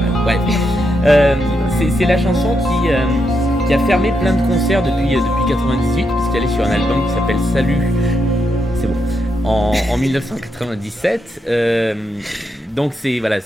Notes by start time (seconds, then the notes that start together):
Already playing: A#1 A#2 F3 G#3 A#3 C4 G#4 C5
0.15 A#1 G#4
0.46 A#1 F3
0.78 C2 C4
1.09 A#1 G#4
1.40 A#1 C4
1.71 A#1 A#2 A#3 C#4 C5
2.03 A#1 F4
2.34 A#1 C#4
2.65 A#1 C5
2.96 A#1 A#3
3.28 C2 F4
3.59 A#1 C5
3.91 A#1 F4
4.22 A#1 A#2
4.53 A#1 F4
4.84 A#1 C#4
5.15 A#1 C5
5.45 A#1 A#3
5.78 C2 F4
6.09 A#1 C5
6.40 A#1 F4
6.67 A#2
6.71 A#1 A#2 F3 A#3 C#4 F4 C5
6.77 C#4 F4
6.82 C5